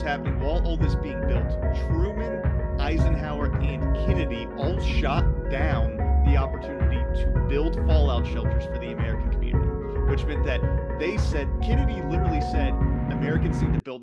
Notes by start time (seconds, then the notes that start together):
Already playing: E3 F#3 G#3 B3 E4 F#4 G#4 B4 C#5 D#5
0.14 E4 G#4 B4, shaker
0.26 kick, clap, shaker
0.41 F#1, cross-stick, high agogo, shaker
0.53 F#1 E4 G#4 B4, shaker
0.68 shaker
0.79 G#1 D#3 G#3 A#3 C#4 F#4 A#4 B4, kick, high agogo, shaker
0.83 C#5
0.96 shaker
1.08 C#5, high agogo, shaker
1.21 A1 G#3 C#4 F#4 A#4 C5, cross-stick, shaker
1.35 D#5, kick, clap, low woodblock, shaker
1.50 shaker
1.61 B1 G#3 C#4 F#4 A#4 E5, cross-stick, high agogo, shaker
1.65 C#5
1.78 shaker
1.90 C#4 F#4 A#4, kick, high agogo, shaker
2.05 cross-stick, shaker
2.09 D#5
2.15 G#3 F#4 A#4, cross-stick, high agogo, shaker
2.19 C#5
2.27 C#5
2.32 C#4 F#4 A#4, shaker
2.44 A1 D#5, kick, clap, shaker
2.59 cross-stick, high agogo, shaker
2.72 G#1, shaker
2.87 G#1, shaker
2.97 G#1 G#3 C#4 F#4 A#4 E5, kick, high agogo, shaker
3.01 C5
3.14 shaker
3.26 high agogo, shaker
3.39 B1 G#3 C#4 F#4 A#4, cross-stick, shaker
3.43 C#5
3.54 kick, clap, low woodblock, shaker
3.69 cross-stick, shaker
3.79 A1 G#3 C#4 F#4 A#4 C#5 D#5, high agogo, shaker
3.94 G#3 F#4 A#4 B4, shaker
4.04 C#4 F#4 C#5, kick, shaker
4.08 A#4 C#5, high agogo
4.23 shaker
4.35 high agogo, shaker
4.50 C#4 F#4 A#4, shaker
4.63 kick, clap, shaker
4.77 G#1, cross-stick, high agogo, shaker
4.90 G#1 C#4 F#4 A#4, shaker
5.05 shaker
5.15 F#1 E3 F#3 B3 E4 G#4 B4, kick, high agogo, shaker
5.19 B4
5.32 shaker
5.44 C#5, high agogo, shaker
5.58 B1 F#3 E4 G#4 B4 C#5, cross-stick, shaker
5.72 kick, clap, low woodblock, shaker
5.87 shaker
5.97 C#2 F#3 E4 G#4 B4 F#5, cross-stick, high agogo, shaker
6.14 shaker
6.26 E4 G#4 B4, kick, high agogo, shaker
6.41 cross-stick, shaker
6.46 E5
6.52 F#3 E4 G#4 B4, cross-stick, high agogo, shaker
6.64 C#5
6.68 E4 G#4 B4, shaker
6.81 B1 C#5, kick, clap, shaker
6.96 cross-stick, high agogo, shaker
7.08 F#1, shaker
7.23 F#1, shaker
7.33 F#1 F#3 E4 G#4 B4 D#5, kick, high agogo, shaker
7.37 B4
7.50 shaker
7.62 high agogo, shaker
7.76 C#2 F#3 E4 G#4 B4 C#5, cross-stick, shaker
7.90 kick, clap, low woodblock, shaker
8.05 cross-stick, shaker
8.15 B1 F#3 E4 G#4 B4 C#5, high agogo, shaker
8.30 F#3 E4 G#4 B4, shaker
8.44 E4 G#4 B4 C#5, kick, high agogo, shaker
8.60 shaker
8.72 high agogo, shaker
8.87 E4 G#4 B4, shaker
8.99 kick, clap, shaker
9.14 F#1, cross-stick, high agogo, shaker
9.26 F#1 E4 G#4 B4, shaker
9.41 shaker
9.52 G#1 D#3 G#3 A#3 C#4 F#4 A4 A#4, kick, high agogo, shaker
9.56 C#5
9.68 shaker
9.81 G#4, high agogo, shaker
9.94 A1 G#3 C#4 F#4 A#4, cross-stick, shaker
9.98 C#5
10.08 B4, kick, clap, low woodblock, shaker
10.23 shaker
10.34 B1 G#3 C#4 F#4 A#4 B4 C5, cross-stick, high agogo, shaker
10.44 C#5
10.50 shaker
10.62 C#4 F#4 A#4 C#5, kick, high agogo, shaker
10.78 cross-stick, shaker
10.88 G#3 F#4 A#4 C5, cross-stick, high agogo, shaker
10.99 C#5
11.05 C#4 F#4 A#4, shaker
11.17 A1, kick, clap, shaker
11.32 cross-stick, high agogo, shaker
11.44 G#1, shaker
11.60 G#1 F#5, shaker
11.70 G#1 G#3 C#4 F#4 A#4 C5, kick, high agogo, shaker
11.87 shaker
11.99 high agogo, shaker
12.12 B1 G#3 C#4 F#4 A#4 C#5, cross-stick, shaker
12.26 kick, clap, low woodblock, shaker
12.41 cross-stick, shaker
12.52 A1 G#3 C#4 F#4 A#4 D#5, high agogo, shaker
12.67 G#3 F#4 A#4 D#5, shaker
12.80 C#4 F#4 A#4, kick, snare, high agogo, shaker
12.89 snare
12.96 snare, shaker
13.02 snare
13.08 snare, high agogo, shaker
13.16 snare
13.23 C#4 F#4 A#4, snare, shaker
13.29 snare
13.35 G#1, kick, snare, low woodblock, shaker
13.43 snare
13.50 snare, high agogo, shaker
13.56 snare
13.62 G#1 C#4 F#4 A#4, snare, shaker
13.70 snare